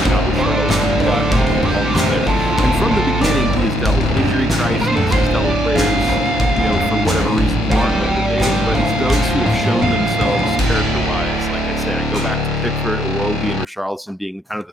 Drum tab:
CC |----------------|----------------|----------------|----------------|
SD |----o-------o---|----o-------o---|----o-------o---|----o---o-------|
T1 |----------------|----------------|----------------|----------oo----|
T2 |----------o-o---|----------o----o|----------o-o---|------------o---|
FT |o---o-o--o---o--|o---o-o--o---o--|o---o-o--o---o--|o---o-o-------oo|
BD |o-------o-----o-|o-------o-------|o-------o-----o-|o-------o-------|

CC |x---------------|
SD |--------r-------|
T1 |----------------|
T2 |----------------|
FT |----------------|
BD |o---------------|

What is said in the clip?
I've got Richarlison. I've got, you know, all these players. And from the beginning, he has dealt with injury crises. He's dealt with players you know, for whatever reason who aren't motivated, but it's those who have shown themselves character wise. Like I said, I go back to Pickford, Iwobi, and Richarlison being kind of the